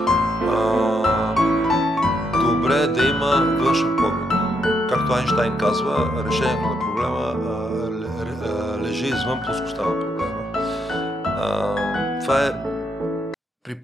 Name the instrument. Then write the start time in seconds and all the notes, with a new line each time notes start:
grand piano
0.07 A1 C6
0.40 A3 C4 F4
0.73 A3 C4 F4
1.04 A1 E6
1.36 E3 C#4 E4 C#6
1.64 B5
1.70 E3 C#4 E4 A5
1.97 C#6
2.03 G#1 B5
2.33 E3 B3 E4 D6
2.67 E3 B3 E4 E6
2.99 A1 F#6
3.32 E3 C#4 E4 E6
3.60 D6
3.66 E3 C#4 E4 C#6
3.98 F#1 C#6
4.30 F#3 A3 A4 E6
4.63 F#3 A3 A4 F#6
4.95 D2 D6
5.28 F#3 A3 A4 E6
5.62 F#3 A3 A4 D6
5.95 D#2 C6
6.28 F#3 A3 A4 C6
6.45 A5
6.63 F#3 A3 A4 B5
6.80 C6
6.97 E2 C#6
7.34 E3 A3 A4
7.70 E3 A3 A4
8.05 E2
8.41 E3 B3 G#4
8.77 E3 B3 G#4
9.12 A1 F#5 F#6
9.42 F#6
9.47 C#4 A4 E5 E6
9.83 E3 C#4 A4 C#5 C#6
10.19 A1 C#5 C#6
10.54 C#4 A4 E5 E6
10.90 E3 C#4 A4 F#5 F#6
11.25 G#1 E5 E6
11.60 B3 B4
11.77 G#5 G#6
11.94 E3 B3 B4 F#5 F#6
12.29 A1 E5 E6
12.64 C#4 A4
13.00 E3 C#4 A4